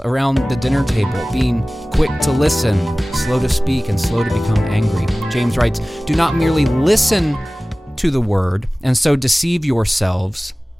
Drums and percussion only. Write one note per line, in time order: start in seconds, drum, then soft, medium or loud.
0.36 kick medium
0.36 closed hi-hat medium
0.63 open hi-hat medium
0.77 closed hi-hat soft
0.88 kick loud
0.88 snare loud
0.88 closed hi-hat medium
1.15 open hi-hat medium
1.30 closed hi-hat soft
1.41 kick loud
1.41 closed hi-hat medium
1.68 open hi-hat medium
1.82 closed hi-hat soft
1.94 kick loud
1.94 snare medium
1.94 closed hi-hat medium
2.20 open hi-hat medium
2.35 closed hi-hat soft
2.45 kick medium
2.45 closed hi-hat medium
2.72 open hi-hat medium
2.87 closed hi-hat soft
2.98 kick loud
2.98 snare loud
2.98 closed hi-hat medium
3.24 open hi-hat medium
3.40 closed hi-hat soft
3.50 kick loud
3.50 closed hi-hat medium
3.77 open hi-hat medium
3.92 closed hi-hat soft
4.03 kick loud
4.03 snare medium
4.03 closed hi-hat medium
4.29 open hi-hat medium
4.45 closed hi-hat soft
4.56 kick medium
4.56 closed hi-hat medium
4.82 open hi-hat medium
4.96 closed hi-hat soft
5.08 kick loud
5.08 snare loud
5.08 closed hi-hat medium
5.35 open hi-hat medium
5.50 closed hi-hat soft
5.60 kick loud
5.60 closed hi-hat medium
5.87 open hi-hat medium
6.01 closed hi-hat soft
6.13 kick loud
6.13 snare loud
6.13 closed hi-hat medium
6.40 open hi-hat medium
6.54 closed hi-hat soft
6.66 kick loud
6.66 closed hi-hat medium
6.92 open hi-hat medium
7.08 closed hi-hat soft
7.18 kick loud
7.18 snare loud
7.18 closed hi-hat medium
7.45 open hi-hat medium
7.61 closed hi-hat soft
7.71 kick loud
7.71 closed hi-hat soft
7.98 open hi-hat medium
8.12 closed hi-hat soft
8.24 kick loud
8.24 snare medium
8.24 closed hi-hat medium
8.51 open hi-hat medium
8.65 closed hi-hat soft